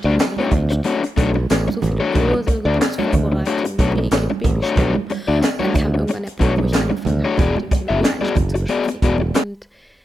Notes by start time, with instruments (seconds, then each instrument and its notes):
0.04 fingered electric bass D2, overdriven electric guitar A3 D4 F#4 D5
0.19 muted overdriven electric guitar stroke, snare, clap, closed hi-hat, tambourine, muted conga
0.37 overdriven electric guitar A3 D4 F#4 C#5, high conga
0.51 fingered electric bass D2, muted overdriven electric guitar stroke, kick, closed hi-hat, muted conga, low conga
0.71 muted overdriven electric guitar stroke
0.84 overdriven electric guitar A3 D4 F#4 C#5, closed hi-hat
1.03 muted overdriven electric guitar stroke, closed hi-hat
1.16 fingered electric bass B1, overdriven electric guitar A3 D4 F#4 C#5, kick, closed hi-hat, muted conga
1.34 muted overdriven electric guitar stroke, high conga
1.50 fingered electric bass A1, muted overdriven electric guitar stroke, snare, clap, closed hi-hat, tambourine
1.68 muted overdriven electric guitar stroke, high conga
1.82 fingered electric bass A1, closed hi-hat, low conga
2.00 overdriven electric guitar A3 D4 F#4 C#5
2.14 fingered electric bass B1, overdriven electric guitar A3 D4 F#4 C#5, kick, closed hi-hat, low conga
2.33 muted overdriven electric guitar stroke, high conga
2.47 muted overdriven electric guitar stroke, kick, closed hi-hat
2.65 fingered electric bass D2, overdriven electric guitar A3 D4 F#4 D5
2.79 muted overdriven electric guitar stroke, snare, clap, closed hi-hat, tambourine, muted conga
2.98 overdriven electric guitar A3 D4 F#4 C#5, high conga
3.12 fingered electric bass D2, muted overdriven electric guitar stroke, kick, closed hi-hat, low conga
3.32 muted overdriven electric guitar stroke
3.45 overdriven electric guitar A3 D4 F#4 C#5, closed hi-hat
3.64 muted overdriven electric guitar stroke, closed hi-hat
3.78 fingered electric bass B1, overdriven electric guitar A3 D4 F#4 C#5, kick, closed hi-hat, muted conga
3.96 muted overdriven electric guitar stroke, high conga
4.11 fingered electric bass A1, muted overdriven electric guitar stroke, snare, clap, closed hi-hat, tambourine
4.30 muted overdriven electric guitar stroke, high conga
4.44 fingered electric bass A1, kick, closed hi-hat, muted conga, low conga
4.63 overdriven electric guitar A3 D4 F#4 C#5
4.76 fingered electric bass B1, overdriven electric guitar A3 D4 F#4 C#5, kick, closed hi-hat, muted conga, low conga
4.95 muted overdriven electric guitar stroke, high conga
5.10 muted overdriven electric guitar stroke, closed hi-hat, muted conga
5.28 fingered electric bass D2, overdriven electric guitar A3 D4 F#4 D5
5.41 muted overdriven electric guitar stroke, snare, clap, closed hi-hat, tambourine, muted conga
5.59 overdriven electric guitar A3 D4 F#4 C#5, high conga
5.74 fingered electric bass D2, muted overdriven electric guitar stroke, kick, closed hi-hat, muted conga, low conga
5.94 muted overdriven electric guitar stroke
6.07 muted overdriven electric guitar stroke, closed hi-hat, muted conga
6.27 closed hi-hat
6.39 fingered electric bass B1, overdriven electric guitar A3 D4 F#4 C#5, kick, closed hi-hat, muted conga
6.57 muted overdriven electric guitar stroke, high conga
6.73 fingered electric bass A1, muted overdriven electric guitar stroke, snare, clap, closed hi-hat, tambourine, muted conga
6.90 muted overdriven electric guitar stroke, high conga
7.05 fingered electric bass D2, closed hi-hat, low conga
7.25 overdriven electric guitar A3 D4 F#4 C#5
7.37 fingered electric bass E1, overdriven electric guitar B3 F#4 G#4 D5, kick, closed hi-hat, low conga
7.56 muted overdriven electric guitar stroke, high conga
7.71 muted overdriven electric guitar stroke, kick, closed hi-hat, muted conga
7.88 fingered electric bass F#1, overdriven electric guitar B3 F#4 G#4 E5
8.03 muted overdriven electric guitar stroke, snare, clap, closed hi-hat, tambourine, muted conga
8.21 overdriven electric guitar B3 F#4 G#4 D5, high conga
8.35 fingered electric bass F#1, muted overdriven electric guitar stroke, kick, closed hi-hat, low conga
8.54 muted overdriven electric guitar stroke, closed hi-hat
8.68 overdriven electric guitar B3 F#4 G#4 D5, closed hi-hat, muted conga
8.88 muted overdriven electric guitar stroke, closed hi-hat
9.02 fingered electric bass E1, overdriven electric guitar B3 F#4 G#4 D5, kick, closed hi-hat
9.18 muted overdriven electric guitar stroke, high conga
9.34 muted overdriven electric guitar stroke, snare, clap, closed hi-hat, tambourine, muted conga